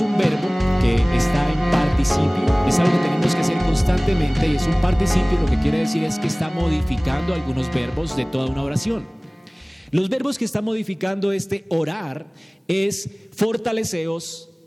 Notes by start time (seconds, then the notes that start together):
Already playing: C#4 G#4 F#5
0.07 G#3
0.22 snare, ride
0.43 F#3, ride
0.60 F#1, ride
0.80 kick
0.98 F3, kick, ride
1.20 snare
1.35 ride
1.57 F3
1.72 snare, ride
1.92 kick
2.10 F#2 A3 C#4 F#4 G#4, ride
2.47 F#1 A3 C#4 G#4 F#5, kick, ride
2.69 F3
2.85 snare, ride
3.05 ride
3.22 F3, snare, ride
3.60 F#1, ride
3.80 kick
3.97 ride
4.35 snare, ride
4.55 F3, ride
4.72 F#1, ride
4.92 F3, kick
5.10 A3 C#4 G#4 F#5, open hi-hat
5.47 D2 A3 D4 F#5, kick, ride
5.67 ride
5.85 ride
6.07 G#3
6.22 snare, ride
6.43 F#3, ride
6.60 D2, ride
6.80 kick
6.97 F3, kick, ride
7.19 snare
7.35 ride
7.57 F3
7.72 snare, ride
7.92 kick
8.10 A1 A3 D4 F#4 A4, ride
8.47 D2 A3 D4 A4 F#5, kick, ride
8.69 F3
8.84 kick, ride
9.05 ride
9.22 F3, snare, ride
9.60 D2, ride
9.80 kick
9.97 snare, ride
10.35 A3 D4 F#4 A4, open hi-hat
10.55 D3, snare, ride
10.92 D3 A3 D4 F#4 A4, open hi-hat
11.09 A1, snare, ride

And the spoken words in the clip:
un verbo que está en participio, es algo que tenemos que hacer constantemente y es un participio, lo que quiere decir es que está modificando algunos verbos de toda una oración. Los verbos que está modificando este orar es fortaleceos